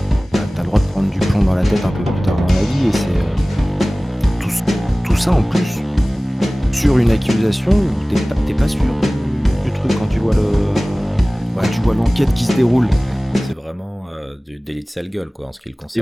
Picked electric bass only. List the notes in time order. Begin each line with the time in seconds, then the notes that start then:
Already playing: G1
0.33 G1
0.53 G1
0.75 G1
0.96 G1
1.18 G1
1.40 G1
1.62 G1
1.83 G1
2.04 G1
2.49 G1
2.70 G1
2.93 G1
3.15 G1
3.36 G1
3.58 G1
3.81 G1
4.02 B1
4.24 A#1
4.45 A#1
4.65 A#1
4.89 A#1
5.10 A#1
5.32 A#1
5.52 A#1
5.75 D2
5.97 C2
6.17 C2
6.40 C2
6.63 C2
6.85 C2
7.06 C2
7.25 C2
7.48 C2
7.71 D2
7.91 D2
8.13 D2
8.37 D2
8.58 D2
8.79 D2
9.02 D2
9.24 D2
9.45 G1
9.66 G1
9.88 G1
10.10 G1
10.31 G1
10.54 G1
10.74 G1
10.96 G1
11.19 A#1
11.40 A#1
11.61 A#1
11.83 A#1
12.05 A#1
12.27 A#1
12.47 A#1
12.70 A#1
12.91 C2
13.12 C2
13.32 C2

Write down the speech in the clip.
tu le droit de prendre du plomb dans la tête un peu plus tard dans la vie et c'est, tout tout ça en plus sur une accusation où t'es pas, pas sûr du, truc quand tu vois le quand tu vois l'enquête qui se déroule. C'est vraiment euh, du délit de sale gueule quoi en ce qui le concerne.